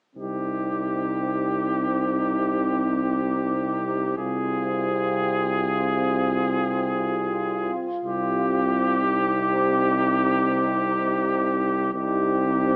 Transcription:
0.16 C2 C3 C4 D#4 G4
4.17 C2 C3 C4 F4 G#4
8.03 C2 C3 C4 G4
9.00 D#4
11.93 C2 C3 C4 D#4 G4

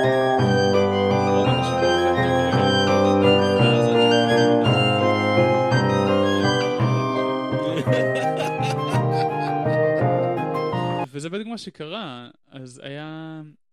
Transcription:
Already playing: C3 G4
0.02 D#4 G4 C5 G5 G#5 A#6, frame drum
0.12 G#6
0.21 frame drum
0.38 G2 B3 G5 G#5 G6, frame drum
0.48 G6
0.72 B3 D4 G4 B4 B5 D6
0.92 C6
1.08 D4 G4 B4 G5 D6, frame drum
1.27 D#6, frame drum
1.44 F2 C4 F6, frame drum
1.62 D#6
1.80 F4 G#4 C5 G6
1.98 G#6
2.15 F4 G#4 C5 A#6, frame drum
2.25 G#6
2.35 frame drum
2.51 G2 C4 G5 G6, frame drum
2.60 G6
2.88 C4 D4 G4 C5 D6
3.05 D#6
3.22 B3 D4 G4 B4 D5 F6, frame drum
3.41 G6, frame drum
3.59 A#2 D4 F6, frame drum
3.76 D#6
3.94 D4 F4 A#4 D5 F6
4.11 G6
4.28 D4 F4 A#4 G#6, frame drum
4.37 G6
4.48 frame drum
4.64 G#2 C4 F5 F6, frame drum
4.72 F6
5.01 C4 F4 C5 C6
5.36 C4 F4 C5 G#5, frame drum
5.54 frame drum
5.71 G2 C4 A#5 G6, frame drum
5.90 D#6
6.07 D4 G4 C5 C6 F6
6.25 G#6
6.42 B3 D4 G4 B4 B5 G6, frame drum
6.61 D6, frame drum
6.78 C3 D#4 C6 D6, frame drum
7.14 D#4 G4 C5 C6
7.51 D#4 G4 C5, frame drum
7.69 frame drum
7.84 C3 D#4 G4 C5 D#5, frame drum
8.05 C4
8.21 D#3 G4 G5
8.41 G#5, frame drum
8.58 D3 C4 G5, frame drum
8.76 C6, frame drum
8.90 D#3 G4 A#4 D#5 A#5, frame drum
8.95 D#3 A#3
9.11 G5
9.29 D3 F4 A#4 G#5
9.46 G5, frame drum
9.62 D#3 D#4 G4 A#4 D#5, frame drum
9.83 C5, frame drum
9.98 F3 C4 D4 F4 G#4 F5, frame drum
10.02 A#4
10.19 C4
10.37 D#3 C4 G#4 G#5
10.54 C6, frame drum
10.72 F3 D4 G#4 A#5, frame drum
10.90 frame drum
10.99 G#5

